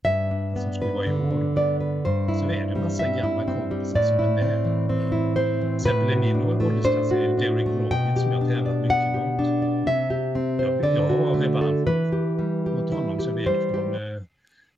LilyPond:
\new Staff \with { instrumentName = "Nylon-string guitar" } { \time 2/4 \key g \major \tempo 4 = 61 << { e''4. d''8 | c''4 e''4 | d''4. c''8 | b'4 c''4 |
g''4 fis''4 | e''4 d''8 r8 | b'4. c''8 | } \\ { g,16 d'16 b16 b'16 d16 d'16 b16 b'16 | g,16 e'16 c'16 g16 c'16 e'16 c'16 g16 | a,16 e'16 c'16 e16 c'16 e'16 c'16 e16 | a,16 fis'16 d'16 a16 d'16 fis'16 d'16 a16 |
b,16 g'16 d'16 d''16 b16 g'16 d'16 d''16 | c16 g'16 c'16 c''16 d16 fis'16 a16 a'16 | e16 g'16 g16 g'16 e'16 g'16 g16 g'16 | } >> }